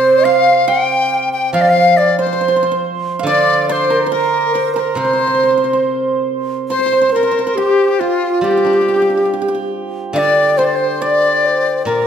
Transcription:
Already playing: guzheng C3, hammered dulcimer A#4 C5 D5, dizi C5, xiao C5
0.24 dizi F5, xiao F5, hammered dulcimer F5
0.68 hammered dulcimer G5, dizi G5, xiao G5
1.33 dizi G5, xiao G5
1.53 guzheng F3, dizi F5, hammered dulcimer F5, xiao F5
1.61 dizi D5
1.69 dizi F5
1.97 dizi D5, xiao D5
2.19 hammered dulcimer C5, xiao C5, dizi C5
2.26 hammered dulcimer C5
2.33 hammered dulcimer C5
2.41 hammered dulcimer C5
2.48 hammered dulcimer C5
2.56 hammered dulcimer C5
2.63 hammered dulcimer C5
2.72 hammered dulcimer C5
3.19 guzheng D3, hammered dulcimer F5
3.27 dizi D5, hammered dulcimer D5, xiao D5
3.68 xiao C5, hammered dulcimer C5, dizi C5 D5
3.90 xiao A#4, hammered dulcimer A#4
4.02 xiao C5
4.06 xiao A#4, hammered dulcimer C5
4.11 dizi A#4, hammered dulcimer A#4
4.54 xiao C5, hammered dulcimer C5
4.74 xiao A#4, hammered dulcimer A#4, dizi C5
4.80 dizi A#4
4.95 guzheng C3, xiao C5, dizi C5, hammered dulcimer C5
5.05 hammered dulcimer C5
5.13 hammered dulcimer C5
5.19 hammered dulcimer C5
5.27 hammered dulcimer C5
5.35 hammered dulcimer C5
5.43 hammered dulcimer C5
5.50 hammered dulcimer C5
5.58 hammered dulcimer C5
5.64 hammered dulcimer C5
5.73 hammered dulcimer C5
6.68 xiao C5, dizi C5, hammered dulcimer C5
6.79 hammered dulcimer C5
6.86 hammered dulcimer C5
6.92 hammered dulcimer C5
7.01 hammered dulcimer C5
7.09 xiao A#4, hammered dulcimer C5
7.14 dizi A#4, hammered dulcimer C5
7.23 hammered dulcimer C5
7.31 hammered dulcimer C5
7.39 hammered dulcimer C5
7.47 hammered dulcimer C5
7.55 xiao G4, dizi G4, hammered dulcimer G4
7.99 xiao F4, dizi F4, hammered dulcimer F4
8.41 guzheng G3, xiao G4, dizi G4, hammered dulcimer G4
8.51 hammered dulcimer G4
8.57 hammered dulcimer G4
8.65 guzheng D4, hammered dulcimer G4
8.73 hammered dulcimer G4
8.81 hammered dulcimer G4
8.88 hammered dulcimer G4
8.96 hammered dulcimer G4
9.02 hammered dulcimer G4
9.10 hammered dulcimer G4
9.17 hammered dulcimer G4
9.25 hammered dulcimer G4
9.34 hammered dulcimer G4
9.42 hammered dulcimer G4
9.48 hammered dulcimer G4
9.55 hammered dulcimer G4
10.13 guzheng D3, xiao D5, hammered dulcimer D5, dizi F5
10.18 dizi D5
10.58 xiao C5, dizi C5, hammered dulcimer C5
10.65 dizi D5
10.72 dizi C5 D5
11.01 xiao D5, hammered dulcimer D5, dizi D5
11.45 xiao C5
11.85 guzheng A#2, dizi A#4, hammered dulcimer A#4, xiao A#4

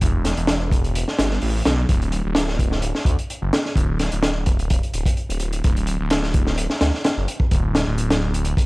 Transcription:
0.01 detuned saw bass E1, kick, closed hi-hat
0.25 snare, closed hi-hat
0.37 detuned saw bass E1, closed hi-hat
0.47 snare, closed hi-hat
0.72 kick, closed hi-hat
0.84 closed hi-hat
0.95 closed hi-hat
1.08 snare
1.19 detuned saw bass G1, snare, closed hi-hat
1.31 snare
1.41 detuned saw bass A1, open hi-hat
1.65 detuned saw bass B1, snare, closed hi-hat
1.89 detuned saw bass D1, kick, closed hi-hat
2.02 closed hi-hat
2.12 closed hi-hat
2.25 detuned saw bass D1
2.35 snare, closed hi-hat
2.48 snare
2.59 kick, closed hi-hat
2.72 snare
2.82 closed hi-hat
2.95 snare
3.05 detuned saw bass D2, kick, closed hi-hat
3.19 closed hi-hat
3.30 closed hi-hat
3.42 detuned saw bass F#1
3.53 snare, closed hi-hat
3.65 snare
3.76 detuned saw bass D1, kick, closed hi-hat
3.99 snare, closed hi-hat
4.12 detuned saw bass D1, closed hi-hat
4.23 snare, closed hi-hat
4.46 kick, closed hi-hat
4.59 closed hi-hat
4.70 kick, closed hi-hat
4.83 closed hi-hat
4.93 detuned saw bass D1, closed hi-hat
5.06 kick, closed hi-hat
5.17 closed hi-hat
5.29 detuned saw bass D1, closed hi-hat
5.40 closed hi-hat
5.52 closed hi-hat
5.64 detuned saw bass D1, kick, closed hi-hat
5.77 closed hi-hat
5.87 closed hi-hat
6.00 detuned saw bass D1
6.10 snare, closed hi-hat
6.23 snare
6.34 kick, closed hi-hat
6.47 snare
6.58 closed hi-hat
6.70 snare
6.81 detuned saw bass D2, snare, closed hi-hat
6.94 snare
7.04 snare, closed hi-hat
7.17 detuned saw bass F#1
7.28 closed hi-hat
7.40 kick
7.51 detuned saw bass D1, kick, closed hi-hat
7.75 snare, closed hi-hat
7.87 detuned saw bass D1
7.98 closed hi-hat
8.10 snare, closed hi-hat
8.34 closed hi-hat
8.45 closed hi-hat
8.57 kick, closed hi-hat

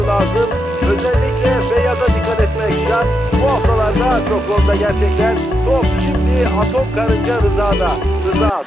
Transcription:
Already playing: upright bass A1
0.04 transistor combo organ C#5
0.19 clean electric guitar C#4 E4 A4, bombo rim, cowbell, high conga, short guiro
0.35 transistor combo organ A4, bombo rim, short guiro
0.51 upright bass E2, transistor combo organ B4, bombo rim, cowbell, high conga, long guiro
0.82 upright bass E2, clean electric guitar C#4 E4 F#4, bombo low, bombo rim, cowbell, high conga, low timbale, short guiro
0.98 bombo rim, short guiro
1.13 upright bass A1, transistor combo organ A4, bombo low, bombo rim, cowbell, high conga, long guiro
1.45 clean electric guitar C#4 E4 A4, transistor combo organ B4, bombo rim, cowbell, high conga, short guiro
1.61 bombo rim, short guiro
1.77 upright bass E2, transistor combo organ C#5, bombo rim, cowbell, high conga, long guiro
2.08 upright bass E2, clean electric guitar C#4 E4 A4, transistor combo organ E5, bombo low, bombo rim, cowbell, high conga, low conga, low timbale, short guiro
2.23 bombo rim, short guiro
2.39 upright bass D2, transistor combo organ D5, bombo low, bombo rim, cowbell, high conga, long guiro
2.55 transistor combo organ A4
2.70 clean electric guitar D4 F#4 A4, bombo rim, cowbell, high conga, short guiro
2.85 transistor combo organ B4, bombo rim, short guiro
3.02 upright bass A1, bombo rim, cowbell, high conga, long guiro
3.32 upright bass A1, clean electric guitar D4 F#4 A4, transistor combo organ A4, bombo low, bombo rim, cowbell, high conga, low timbale, short guiro
3.48 bombo rim, short guiro
3.64 upright bass G1, transistor combo organ G4, bombo low, bombo rim, cowbell, high conga, long guiro
3.95 clean electric guitar D4 G4 B4, transistor combo organ B4, bombo rim, cowbell, high conga, short guiro
4.11 transistor combo organ D5, bombo rim, high timbale, short guiro
4.26 upright bass D2, bombo rim, cowbell, high conga, high timbale, long guiro
4.57 upright bass D2, clean electric guitar D4 G4 B4, bombo low, bombo rim, cowbell, high conga, low conga, low timbale, short guiro
4.73 bombo rim, low timbale, short guiro
4.84 transistor combo organ F4
4.89 upright bass D2, transistor combo organ F#4, bombo low, bombo rim, high conga, long guiro
5.19 clean electric guitar D4 F#4 A4, bombo rim, high conga, short guiro
5.35 transistor combo organ E4, bombo rim, short guiro
5.51 upright bass A1, transistor combo organ F#4, bombo rim, high conga, long guiro
5.68 transistor combo organ E4
5.82 upright bass A1, transistor combo organ F#3 D4, clean electric guitar D4 F#4 A4, bombo low, bombo rim, high conga, short guiro
5.98 bombo rim, short guiro
6.15 upright bass D2, bombo low, bombo rim, long guiro
6.46 clean electric guitar D4 F#4 A4, bombo rim, high conga, short guiro
6.62 bombo rim, low conga, short guiro
6.78 upright bass A1, bombo rim, high conga, long guiro
6.94 transistor combo organ D4
7.08 upright bass A1, clean electric guitar D4 F#4 A4, transistor combo organ E4, bombo low, bombo rim, high conga, low conga, short guiro
7.24 transistor combo organ F#4, bombo rim, short guiro
7.36 transistor combo organ F#4, bombo low, bombo rim
7.40 upright bass G1, transistor combo organ G4, high conga, long guiro
7.71 clean electric guitar D4 G4 B4, transistor combo organ A4, bombo rim, high conga, short guiro
7.86 transistor combo organ F#4, bombo rim, short guiro
8.02 upright bass D2, transistor combo organ G4, bombo rim, high conga, long guiro
8.20 transistor combo organ F#4
8.32 upright bass D2, clean electric guitar D4 G4 B4, bombo low, bombo rim, high conga, short guiro
8.37 transistor combo organ D4

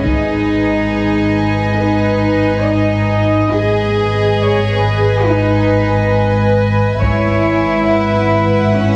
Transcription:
Already playing: viola section G#4
0.05 double bass section G#1, cello section D#4, violin section B4 D#5 G#5, taiko
0.92 viola section G#4
1.79 cello section D#4, viola section B4
2.67 viola section D#5
3.53 double bass section G#1, cello section G#4, violin section B4 D#5 G#5
4.41 viola section C#5
4.84 viola section B4
5.27 cello section D#4
7.00 double bass section G#1, cello section E4, violin section B4 E5, viola section C#5, taiko
7.88 viola section B4, violin section F#5
8.75 cello section C#4, viola section E4

